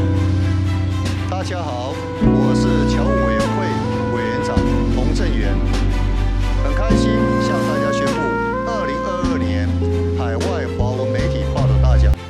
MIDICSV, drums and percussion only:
0, 0, Header, 1, 2, 480
1, 0, Start_track
1, 0, Key_signature, -5, "minor"
1, 0, Tempo, 1167315
1, 916, Time_signature, 4, 2, 24, 8
1, 4991, End_track
2, 0, Start_track
2, 0, Title_t, "Drums"
2, 432, Note_on_c, 9, 25, 31
2, 432, Note_on_c, 9, 38, 40
2, 432, Note_on_c, 9, 44, 41
2, 473, Note_off_c, 9, 38, 0
2, 473, Note_off_c, 9, 44, 0
2, 917, Note_off_c, 9, 25, 0
2, 917, Note_on_c, 9, 25, 34
2, 1395, Note_off_c, 9, 25, 0
2, 1395, Note_on_c, 9, 25, 33
2, 1395, Note_on_c, 9, 38, 40
2, 1395, Note_on_c, 9, 44, 59
2, 1437, Note_off_c, 9, 38, 0
2, 1437, Note_off_c, 9, 44, 0
2, 1876, Note_off_c, 9, 25, 0
2, 1876, Note_on_c, 9, 25, 31
2, 1876, Note_on_c, 9, 38, 28
2, 1917, Note_off_c, 9, 38, 0
2, 2356, Note_off_c, 9, 25, 0
2, 2356, Note_on_c, 9, 25, 29
2, 2356, Note_on_c, 9, 38, 39
2, 2356, Note_on_c, 9, 44, 39
2, 2398, Note_off_c, 9, 38, 0
2, 2398, Note_off_c, 9, 44, 0
2, 2835, Note_off_c, 9, 25, 0
2, 2835, Note_on_c, 9, 25, 34
2, 2835, Note_on_c, 9, 38, 25
2, 2877, Note_off_c, 9, 38, 0
2, 3316, Note_off_c, 9, 25, 0
2, 3316, Note_on_c, 9, 25, 29
2, 3316, Note_on_c, 9, 38, 45
2, 3316, Note_on_c, 9, 44, 56
2, 3357, Note_off_c, 9, 38, 0
2, 3357, Note_off_c, 9, 44, 0
2, 3800, Note_off_c, 9, 25, 0
2, 3800, Note_on_c, 9, 25, 30
2, 3800, Note_on_c, 9, 38, 30
2, 3841, Note_off_c, 9, 38, 0
2, 4278, Note_off_c, 9, 25, 0
2, 4278, Note_on_c, 9, 25, 30
2, 4278, Note_on_c, 9, 38, 39
2, 4278, Note_on_c, 9, 44, 52
2, 4319, Note_off_c, 9, 38, 0
2, 4319, Note_off_c, 9, 44, 0
2, 4597, Note_on_c, 9, 38, 28
2, 4638, Note_off_c, 9, 38, 0
2, 4757, Note_off_c, 9, 25, 0
2, 4757, Note_on_c, 9, 25, 40
2, 4757, Note_on_c, 9, 38, 28
2, 4798, Note_off_c, 9, 38, 0
2, 4991, Note_off_c, 9, 25, 0
2, 4991, End_track
0, 0, End_of_file